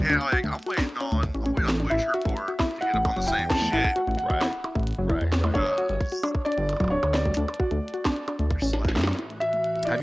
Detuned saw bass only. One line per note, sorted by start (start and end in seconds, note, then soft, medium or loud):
0.10 0.18 D2 loud
0.44 0.52 D2 medium
1.12 1.29 D2 loud
1.35 1.52 A1 loud
1.57 1.87 A1 medium
1.92 2.00 A1 loud
2.26 2.34 A1 medium
2.94 3.11 A1 loud
3.16 3.33 F#1 loud
3.39 3.69 E2 medium
3.73 3.82 A1 loud
4.07 4.16 A1 medium
4.75 4.92 A1 loud
4.98 5.15 F#1 loud
5.21 5.51 E2 medium
5.55 5.64 G1 loud
5.89 5.98 G1 medium
6.57 6.74 G1 loud
6.80 6.97 D1 loud
7.03 7.32 D2 medium
7.37 7.46 D2 loud
7.71 7.80 D2 medium
8.39 8.56 D2 loud
8.62 8.98 A1 loud
8.96 9.13 F#2 loud